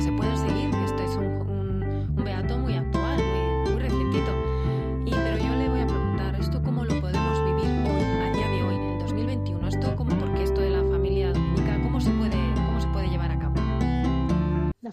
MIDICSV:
0, 0, Header, 1, 5, 480
1, 0, Start_track
1, 0, Key_signature, 0, "major"
1, 0, Tempo, 493827
1, 453, Time_signature, 4, 2, 24, 8
1, 14304, End_track
2, 0, Start_track
2, 0, Title_t, "Clean electric guitar"
2, 0, Program_c, 0, 27
2, 236, Note_on_c, 0, 64, 73
2, 331, Note_off_c, 0, 64, 0
2, 343, Note_on_c, 0, 64, 45
2, 365, Note_on_c, 0, 57, 34
2, 451, Note_off_c, 0, 57, 0
2, 453, Note_off_c, 0, 64, 0
2, 455, Note_on_c, 0, 59, 69
2, 462, Note_on_c, 0, 62, 76
2, 470, Note_on_c, 0, 67, 78
2, 607, Note_off_c, 0, 59, 0
2, 610, Note_off_c, 0, 62, 0
2, 614, Note_off_c, 0, 67, 0
2, 687, Note_on_c, 0, 59, 60
2, 711, Note_on_c, 0, 67, 68
2, 790, Note_off_c, 0, 67, 0
2, 801, Note_on_c, 0, 67, 47
2, 821, Note_off_c, 0, 59, 0
2, 829, Note_on_c, 0, 62, 40
2, 948, Note_off_c, 0, 67, 0
2, 962, Note_off_c, 0, 62, 0
2, 1168, Note_on_c, 0, 62, 53
2, 1177, Note_on_c, 0, 67, 54
2, 1324, Note_off_c, 0, 62, 0
2, 1329, Note_off_c, 0, 67, 0
2, 1766, Note_on_c, 0, 67, 47
2, 1797, Note_on_c, 0, 62, 39
2, 1911, Note_off_c, 0, 67, 0
2, 1927, Note_off_c, 0, 62, 0
2, 2129, Note_on_c, 0, 59, 69
2, 2153, Note_on_c, 0, 67, 71
2, 2240, Note_off_c, 0, 67, 0
2, 2252, Note_on_c, 0, 67, 50
2, 2263, Note_off_c, 0, 59, 0
2, 2276, Note_on_c, 0, 62, 39
2, 2357, Note_on_c, 0, 52, 77
2, 2360, Note_off_c, 0, 67, 0
2, 2360, Note_on_c, 0, 57, 78
2, 2361, Note_off_c, 0, 62, 0
2, 2365, Note_on_c, 0, 64, 86
2, 2372, Note_on_c, 0, 67, 96
2, 2519, Note_off_c, 0, 52, 0
2, 2520, Note_off_c, 0, 57, 0
2, 2523, Note_off_c, 0, 64, 0
2, 2526, Note_off_c, 0, 67, 0
2, 2596, Note_on_c, 0, 57, 74
2, 2597, Note_on_c, 0, 64, 69
2, 2611, Note_on_c, 0, 67, 77
2, 2714, Note_off_c, 0, 67, 0
2, 2725, Note_on_c, 0, 67, 50
2, 2728, Note_off_c, 0, 64, 0
2, 2737, Note_off_c, 0, 57, 0
2, 2748, Note_on_c, 0, 57, 40
2, 2871, Note_off_c, 0, 67, 0
2, 2883, Note_off_c, 0, 57, 0
2, 3070, Note_on_c, 0, 52, 46
2, 3071, Note_on_c, 0, 57, 45
2, 3087, Note_on_c, 0, 67, 53
2, 3236, Note_off_c, 0, 52, 0
2, 3236, Note_off_c, 0, 57, 0
2, 3244, Note_off_c, 0, 67, 0
2, 3678, Note_on_c, 0, 67, 47
2, 3694, Note_on_c, 0, 64, 42
2, 3706, Note_on_c, 0, 57, 40
2, 3828, Note_off_c, 0, 67, 0
2, 3836, Note_off_c, 0, 64, 0
2, 3842, Note_off_c, 0, 57, 0
2, 4043, Note_on_c, 0, 57, 60
2, 4045, Note_on_c, 0, 52, 70
2, 4056, Note_on_c, 0, 64, 64
2, 4056, Note_on_c, 0, 67, 68
2, 4149, Note_off_c, 0, 67, 0
2, 4160, Note_on_c, 0, 67, 51
2, 4166, Note_off_c, 0, 64, 0
2, 4167, Note_off_c, 0, 57, 0
2, 4177, Note_on_c, 0, 64, 46
2, 4179, Note_on_c, 0, 57, 39
2, 4182, Note_off_c, 0, 52, 0
2, 4309, Note_off_c, 0, 67, 0
2, 4318, Note_off_c, 0, 64, 0
2, 4319, Note_off_c, 0, 57, 0
2, 4511, Note_on_c, 0, 52, 61
2, 4524, Note_on_c, 0, 57, 65
2, 4531, Note_on_c, 0, 64, 70
2, 4541, Note_on_c, 0, 67, 66
2, 4628, Note_off_c, 0, 67, 0
2, 4640, Note_on_c, 0, 67, 57
2, 4643, Note_off_c, 0, 64, 0
2, 4654, Note_off_c, 0, 52, 0
2, 4654, Note_off_c, 0, 57, 0
2, 4655, Note_on_c, 0, 64, 61
2, 4665, Note_on_c, 0, 57, 46
2, 4789, Note_off_c, 0, 67, 0
2, 4796, Note_off_c, 0, 64, 0
2, 4802, Note_off_c, 0, 57, 0
2, 5009, Note_on_c, 0, 52, 46
2, 5014, Note_on_c, 0, 57, 50
2, 5023, Note_on_c, 0, 64, 49
2, 5030, Note_on_c, 0, 67, 55
2, 5165, Note_off_c, 0, 52, 0
2, 5168, Note_off_c, 0, 57, 0
2, 5172, Note_off_c, 0, 64, 0
2, 5176, Note_off_c, 0, 67, 0
2, 5624, Note_on_c, 0, 67, 52
2, 5634, Note_on_c, 0, 64, 42
2, 5642, Note_on_c, 0, 57, 41
2, 5761, Note_off_c, 0, 67, 0
2, 5766, Note_off_c, 0, 64, 0
2, 5770, Note_off_c, 0, 57, 0
2, 5961, Note_on_c, 0, 52, 63
2, 5971, Note_on_c, 0, 57, 65
2, 5979, Note_on_c, 0, 67, 70
2, 5981, Note_on_c, 0, 64, 70
2, 6082, Note_off_c, 0, 67, 0
2, 6094, Note_on_c, 0, 67, 46
2, 6099, Note_off_c, 0, 52, 0
2, 6104, Note_off_c, 0, 57, 0
2, 6109, Note_off_c, 0, 64, 0
2, 6117, Note_on_c, 0, 57, 39
2, 6205, Note_on_c, 0, 53, 82
2, 6208, Note_off_c, 0, 57, 0
2, 6210, Note_off_c, 0, 67, 0
2, 6219, Note_on_c, 0, 57, 89
2, 6221, Note_on_c, 0, 64, 95
2, 6363, Note_off_c, 0, 53, 0
2, 6370, Note_off_c, 0, 57, 0
2, 6371, Note_off_c, 0, 64, 0
2, 6451, Note_on_c, 0, 53, 65
2, 6470, Note_on_c, 0, 57, 78
2, 6584, Note_off_c, 0, 53, 0
2, 6594, Note_off_c, 0, 57, 0
2, 6606, Note_on_c, 0, 57, 48
2, 6731, Note_off_c, 0, 57, 0
2, 6928, Note_on_c, 0, 53, 59
2, 6940, Note_on_c, 0, 57, 56
2, 6949, Note_on_c, 0, 64, 58
2, 7084, Note_off_c, 0, 53, 0
2, 7090, Note_off_c, 0, 57, 0
2, 7095, Note_off_c, 0, 64, 0
2, 7553, Note_on_c, 0, 64, 50
2, 7573, Note_on_c, 0, 57, 38
2, 7685, Note_off_c, 0, 64, 0
2, 7694, Note_off_c, 0, 57, 0
2, 7897, Note_on_c, 0, 53, 68
2, 7909, Note_on_c, 0, 57, 71
2, 7923, Note_on_c, 0, 64, 80
2, 8003, Note_off_c, 0, 64, 0
2, 8014, Note_on_c, 0, 64, 50
2, 8027, Note_off_c, 0, 53, 0
2, 8032, Note_off_c, 0, 57, 0
2, 8043, Note_on_c, 0, 57, 39
2, 8129, Note_off_c, 0, 64, 0
2, 8132, Note_off_c, 0, 57, 0
2, 8136, Note_on_c, 0, 59, 71
2, 8152, Note_on_c, 0, 62, 80
2, 8154, Note_on_c, 0, 67, 83
2, 8287, Note_off_c, 0, 59, 0
2, 8296, Note_off_c, 0, 62, 0
2, 8297, Note_off_c, 0, 67, 0
2, 8370, Note_on_c, 0, 59, 60
2, 8381, Note_on_c, 0, 62, 75
2, 8388, Note_on_c, 0, 67, 66
2, 8483, Note_off_c, 0, 67, 0
2, 8494, Note_on_c, 0, 67, 51
2, 8503, Note_off_c, 0, 59, 0
2, 8508, Note_off_c, 0, 62, 0
2, 8520, Note_on_c, 0, 62, 46
2, 8635, Note_off_c, 0, 67, 0
2, 8648, Note_off_c, 0, 62, 0
2, 8829, Note_on_c, 0, 59, 54
2, 8844, Note_on_c, 0, 62, 56
2, 8994, Note_off_c, 0, 59, 0
2, 9001, Note_off_c, 0, 62, 0
2, 9456, Note_on_c, 0, 67, 62
2, 9479, Note_on_c, 0, 62, 45
2, 9595, Note_off_c, 0, 67, 0
2, 9606, Note_off_c, 0, 62, 0
2, 9791, Note_on_c, 0, 59, 68
2, 9807, Note_on_c, 0, 62, 84
2, 9921, Note_on_c, 0, 67, 53
2, 9933, Note_off_c, 0, 59, 0
2, 9935, Note_off_c, 0, 62, 0
2, 9946, Note_on_c, 0, 62, 40
2, 10034, Note_off_c, 0, 67, 0
2, 10040, Note_off_c, 0, 62, 0
2, 10042, Note_on_c, 0, 52, 70
2, 10044, Note_on_c, 0, 57, 82
2, 10044, Note_on_c, 0, 64, 80
2, 10046, Note_on_c, 0, 67, 83
2, 10199, Note_off_c, 0, 52, 0
2, 10200, Note_off_c, 0, 57, 0
2, 10201, Note_off_c, 0, 64, 0
2, 10202, Note_off_c, 0, 67, 0
2, 10269, Note_on_c, 0, 52, 54
2, 10291, Note_on_c, 0, 57, 65
2, 10294, Note_on_c, 0, 64, 66
2, 10301, Note_on_c, 0, 67, 72
2, 10407, Note_off_c, 0, 67, 0
2, 10411, Note_off_c, 0, 52, 0
2, 10416, Note_off_c, 0, 64, 0
2, 10418, Note_on_c, 0, 67, 55
2, 10422, Note_off_c, 0, 57, 0
2, 10427, Note_on_c, 0, 64, 57
2, 10441, Note_on_c, 0, 57, 49
2, 10556, Note_off_c, 0, 67, 0
2, 10560, Note_off_c, 0, 64, 0
2, 10567, Note_off_c, 0, 57, 0
2, 11247, Note_on_c, 0, 52, 62
2, 11257, Note_on_c, 0, 57, 57
2, 11264, Note_on_c, 0, 64, 60
2, 11268, Note_on_c, 0, 67, 61
2, 11377, Note_off_c, 0, 67, 0
2, 11380, Note_off_c, 0, 52, 0
2, 11385, Note_off_c, 0, 57, 0
2, 11388, Note_off_c, 0, 64, 0
2, 11388, Note_on_c, 0, 67, 46
2, 11400, Note_on_c, 0, 64, 40
2, 11417, Note_on_c, 0, 57, 44
2, 11521, Note_off_c, 0, 67, 0
2, 11526, Note_off_c, 0, 64, 0
2, 11535, Note_off_c, 0, 57, 0
2, 11741, Note_on_c, 0, 57, 70
2, 11749, Note_on_c, 0, 64, 73
2, 11750, Note_on_c, 0, 67, 68
2, 11889, Note_off_c, 0, 57, 0
2, 11893, Note_off_c, 0, 64, 0
2, 11893, Note_off_c, 0, 67, 0
2, 12219, Note_on_c, 0, 52, 64
2, 12222, Note_on_c, 0, 57, 61
2, 12236, Note_on_c, 0, 64, 62
2, 12236, Note_on_c, 0, 67, 65
2, 12337, Note_off_c, 0, 67, 0
2, 12346, Note_off_c, 0, 52, 0
2, 12347, Note_off_c, 0, 57, 0
2, 12348, Note_off_c, 0, 64, 0
2, 12348, Note_on_c, 0, 67, 54
2, 12360, Note_on_c, 0, 64, 51
2, 12371, Note_on_c, 0, 57, 44
2, 12480, Note_off_c, 0, 67, 0
2, 12486, Note_off_c, 0, 64, 0
2, 12492, Note_off_c, 0, 57, 0
2, 13172, Note_on_c, 0, 52, 65
2, 13177, Note_on_c, 0, 57, 64
2, 13180, Note_on_c, 0, 64, 61
2, 13189, Note_on_c, 0, 67, 57
2, 13278, Note_off_c, 0, 67, 0
2, 13283, Note_off_c, 0, 64, 0
2, 13290, Note_on_c, 0, 67, 54
2, 13295, Note_on_c, 0, 64, 49
2, 13297, Note_off_c, 0, 57, 0
2, 13302, Note_off_c, 0, 52, 0
2, 13309, Note_on_c, 0, 57, 36
2, 13431, Note_off_c, 0, 67, 0
2, 13434, Note_off_c, 0, 64, 0
2, 13441, Note_off_c, 0, 57, 0
2, 13635, Note_on_c, 0, 52, 60
2, 13640, Note_on_c, 0, 57, 71
2, 13650, Note_on_c, 0, 64, 72
2, 13650, Note_on_c, 0, 67, 67
2, 13796, Note_off_c, 0, 52, 0
2, 13798, Note_off_c, 0, 57, 0
2, 13803, Note_off_c, 0, 64, 0
2, 13803, Note_off_c, 0, 67, 0
2, 13882, Note_on_c, 0, 53, 66
2, 13885, Note_on_c, 0, 57, 78
2, 13890, Note_on_c, 0, 64, 78
2, 14039, Note_off_c, 0, 53, 0
2, 14041, Note_off_c, 0, 57, 0
2, 14043, Note_off_c, 0, 64, 0
2, 14117, Note_on_c, 0, 53, 66
2, 14143, Note_on_c, 0, 64, 74
2, 14237, Note_off_c, 0, 64, 0
2, 14249, Note_on_c, 0, 64, 48
2, 14255, Note_off_c, 0, 53, 0
2, 14304, Note_off_c, 0, 64, 0
2, 14304, End_track
3, 0, Start_track
3, 0, Title_t, "Steel-string acoustic guitar"
3, 0, Program_c, 1, 25
3, 0, Note_on_c, 1, 62, 69
3, 0, Note_on_c, 1, 71, 90
3, 188, Note_off_c, 1, 62, 0
3, 193, Note_off_c, 1, 71, 0
3, 213, Note_on_c, 1, 60, 51
3, 222, Note_on_c, 1, 69, 63
3, 436, Note_off_c, 1, 60, 0
3, 465, Note_off_c, 1, 69, 0
3, 471, Note_on_c, 1, 62, 73
3, 484, Note_on_c, 1, 71, 91
3, 686, Note_off_c, 1, 62, 0
3, 693, Note_off_c, 1, 71, 0
3, 699, Note_on_c, 1, 60, 61
3, 705, Note_on_c, 1, 69, 72
3, 1144, Note_off_c, 1, 60, 0
3, 1147, Note_off_c, 1, 69, 0
3, 2860, Note_on_c, 1, 72, 89
3, 2864, Note_on_c, 1, 64, 71
3, 3084, Note_off_c, 1, 64, 0
3, 3088, Note_off_c, 1, 72, 0
3, 3092, Note_on_c, 1, 69, 84
3, 3103, Note_on_c, 1, 60, 61
3, 3541, Note_off_c, 1, 69, 0
3, 3546, Note_off_c, 1, 60, 0
3, 3553, Note_on_c, 1, 67, 78
3, 3579, Note_on_c, 1, 59, 65
3, 3621, Note_off_c, 1, 67, 0
3, 3643, Note_off_c, 1, 59, 0
3, 3783, Note_on_c, 1, 67, 75
3, 3813, Note_on_c, 1, 60, 57
3, 4020, Note_on_c, 1, 69, 71
3, 4038, Note_off_c, 1, 60, 0
3, 4047, Note_off_c, 1, 67, 0
3, 4060, Note_on_c, 1, 60, 55
3, 4974, Note_off_c, 1, 69, 0
3, 4978, Note_on_c, 1, 72, 87
3, 4980, Note_off_c, 1, 60, 0
3, 5021, Note_on_c, 1, 64, 66
3, 5162, Note_off_c, 1, 72, 0
3, 5185, Note_off_c, 1, 64, 0
3, 5196, Note_on_c, 1, 71, 66
3, 5240, Note_off_c, 1, 71, 0
3, 5244, Note_on_c, 1, 69, 79
3, 5277, Note_on_c, 1, 60, 58
3, 5713, Note_off_c, 1, 60, 0
3, 5718, Note_on_c, 1, 67, 64
3, 5730, Note_on_c, 1, 60, 50
3, 5745, Note_off_c, 1, 69, 0
3, 6071, Note_off_c, 1, 67, 0
3, 6078, Note_off_c, 1, 60, 0
3, 6705, Note_on_c, 1, 71, 94
3, 6717, Note_on_c, 1, 62, 74
3, 6768, Note_off_c, 1, 71, 0
3, 6778, Note_off_c, 1, 62, 0
3, 6938, Note_on_c, 1, 69, 101
3, 6949, Note_on_c, 1, 60, 71
3, 7389, Note_off_c, 1, 60, 0
3, 7414, Note_on_c, 1, 67, 69
3, 7431, Note_off_c, 1, 69, 0
3, 7436, Note_on_c, 1, 59, 60
3, 7631, Note_off_c, 1, 67, 0
3, 7635, Note_on_c, 1, 69, 72
3, 7649, Note_off_c, 1, 59, 0
3, 7669, Note_on_c, 1, 62, 67
3, 7762, Note_off_c, 1, 69, 0
3, 7774, Note_on_c, 1, 69, 80
3, 7784, Note_off_c, 1, 62, 0
3, 7792, Note_on_c, 1, 60, 64
3, 8101, Note_off_c, 1, 69, 0
3, 8105, Note_on_c, 1, 71, 86
3, 8113, Note_off_c, 1, 60, 0
3, 8141, Note_on_c, 1, 62, 71
3, 9519, Note_off_c, 1, 71, 0
3, 9537, Note_off_c, 1, 62, 0
3, 9571, Note_on_c, 1, 47, 55
3, 9577, Note_on_c, 1, 55, 58
3, 9637, Note_off_c, 1, 47, 0
3, 9640, Note_off_c, 1, 55, 0
3, 9818, Note_on_c, 1, 55, 70
3, 9829, Note_on_c, 1, 48, 56
3, 10975, Note_off_c, 1, 55, 0
3, 10981, Note_off_c, 1, 48, 0
3, 11026, Note_on_c, 1, 60, 69
3, 11036, Note_on_c, 1, 52, 63
3, 11241, Note_off_c, 1, 60, 0
3, 11245, Note_on_c, 1, 59, 88
3, 11248, Note_off_c, 1, 52, 0
3, 11253, Note_on_c, 1, 50, 59
3, 11699, Note_off_c, 1, 50, 0
3, 11717, Note_off_c, 1, 59, 0
3, 11721, Note_on_c, 1, 57, 69
3, 11736, Note_on_c, 1, 48, 47
3, 11949, Note_off_c, 1, 57, 0
3, 11957, Note_off_c, 1, 48, 0
3, 11971, Note_on_c, 1, 57, 81
3, 11978, Note_on_c, 1, 48, 74
3, 12198, Note_off_c, 1, 48, 0
3, 12204, Note_off_c, 1, 57, 0
3, 12208, Note_on_c, 1, 60, 80
3, 12220, Note_on_c, 1, 52, 62
3, 13130, Note_off_c, 1, 60, 0
3, 13136, Note_off_c, 1, 52, 0
3, 13185, Note_on_c, 1, 48, 64
3, 13189, Note_on_c, 1, 57, 70
3, 13402, Note_off_c, 1, 57, 0
3, 13403, Note_off_c, 1, 48, 0
3, 13420, Note_on_c, 1, 59, 82
3, 13431, Note_on_c, 1, 52, 60
3, 13637, Note_off_c, 1, 52, 0
3, 13648, Note_on_c, 1, 52, 60
3, 13653, Note_on_c, 1, 60, 63
3, 13662, Note_off_c, 1, 59, 0
3, 13873, Note_off_c, 1, 52, 0
3, 13874, Note_off_c, 1, 60, 0
3, 13891, Note_on_c, 1, 53, 71
3, 13899, Note_on_c, 1, 62, 86
3, 14304, Note_off_c, 1, 53, 0
3, 14304, Note_off_c, 1, 62, 0
3, 14304, End_track
4, 0, Start_track
4, 0, Title_t, "Fingered electric bass"
4, 0, Program_c, 2, 33
4, 97, Note_on_c, 2, 33, 82
4, 199, Note_off_c, 2, 33, 0
4, 211, Note_on_c, 2, 38, 72
4, 431, Note_off_c, 2, 38, 0
4, 460, Note_on_c, 2, 31, 86
4, 676, Note_off_c, 2, 31, 0
4, 705, Note_on_c, 2, 43, 91
4, 819, Note_off_c, 2, 43, 0
4, 825, Note_on_c, 2, 31, 76
4, 1616, Note_off_c, 2, 31, 0
4, 1646, Note_on_c, 2, 31, 90
4, 1988, Note_off_c, 2, 31, 0
4, 2024, Note_on_c, 2, 38, 76
4, 2125, Note_off_c, 2, 38, 0
4, 2145, Note_on_c, 2, 31, 81
4, 2359, Note_off_c, 2, 31, 0
4, 2377, Note_on_c, 2, 36, 81
4, 2595, Note_off_c, 2, 36, 0
4, 2624, Note_on_c, 2, 48, 90
4, 2739, Note_off_c, 2, 48, 0
4, 2753, Note_on_c, 2, 36, 73
4, 3541, Note_off_c, 2, 36, 0
4, 3579, Note_on_c, 2, 36, 84
4, 3916, Note_off_c, 2, 36, 0
4, 3951, Note_on_c, 2, 43, 69
4, 4049, Note_off_c, 2, 43, 0
4, 4059, Note_on_c, 2, 36, 89
4, 4276, Note_off_c, 2, 36, 0
4, 4318, Note_on_c, 2, 36, 82
4, 4527, Note_off_c, 2, 36, 0
4, 4540, Note_on_c, 2, 48, 97
4, 4657, Note_off_c, 2, 48, 0
4, 4670, Note_on_c, 2, 36, 77
4, 5459, Note_off_c, 2, 36, 0
4, 5504, Note_on_c, 2, 36, 84
4, 5838, Note_off_c, 2, 36, 0
4, 5866, Note_on_c, 2, 43, 86
4, 5966, Note_off_c, 2, 43, 0
4, 5979, Note_on_c, 2, 36, 84
4, 6197, Note_off_c, 2, 36, 0
4, 6219, Note_on_c, 2, 38, 85
4, 6436, Note_off_c, 2, 38, 0
4, 6450, Note_on_c, 2, 50, 96
4, 6572, Note_off_c, 2, 50, 0
4, 6583, Note_on_c, 2, 38, 78
4, 7374, Note_off_c, 2, 38, 0
4, 7412, Note_on_c, 2, 38, 82
4, 7751, Note_off_c, 2, 38, 0
4, 7790, Note_on_c, 2, 33, 77
4, 7887, Note_off_c, 2, 33, 0
4, 7895, Note_on_c, 2, 32, 86
4, 8113, Note_off_c, 2, 32, 0
4, 8148, Note_on_c, 2, 31, 98
4, 8360, Note_off_c, 2, 31, 0
4, 8376, Note_on_c, 2, 43, 88
4, 8494, Note_off_c, 2, 43, 0
4, 8512, Note_on_c, 2, 31, 73
4, 9298, Note_off_c, 2, 31, 0
4, 9339, Note_on_c, 2, 31, 98
4, 9674, Note_off_c, 2, 31, 0
4, 9709, Note_on_c, 2, 38, 82
4, 9804, Note_off_c, 2, 38, 0
4, 9810, Note_on_c, 2, 31, 83
4, 10029, Note_off_c, 2, 31, 0
4, 10043, Note_on_c, 2, 36, 95
4, 10728, Note_off_c, 2, 36, 0
4, 10771, Note_on_c, 2, 36, 76
4, 11109, Note_off_c, 2, 36, 0
4, 11134, Note_on_c, 2, 36, 83
4, 11928, Note_off_c, 2, 36, 0
4, 11967, Note_on_c, 2, 36, 84
4, 12650, Note_off_c, 2, 36, 0
4, 12683, Note_on_c, 2, 36, 91
4, 13024, Note_off_c, 2, 36, 0
4, 13048, Note_on_c, 2, 36, 76
4, 13845, Note_off_c, 2, 36, 0
4, 13887, Note_on_c, 2, 38, 93
4, 14304, Note_off_c, 2, 38, 0
4, 14304, End_track
5, 0, Start_track
5, 0, Title_t, "Muted clean electric guitar strokes"
5, 222, Note_on_c, 9, 29, 65
5, 319, Note_off_c, 9, 29, 0
5, 2137, Note_on_c, 9, 29, 72
5, 2234, Note_off_c, 9, 29, 0
5, 2740, Note_on_c, 9, 29, 51
5, 2837, Note_off_c, 9, 29, 0
5, 3081, Note_on_c, 9, 29, 50
5, 3178, Note_off_c, 9, 29, 0
5, 11733, Note_on_c, 9, 29, 71
5, 11831, Note_off_c, 9, 29, 0
5, 14304, End_track
0, 0, End_of_file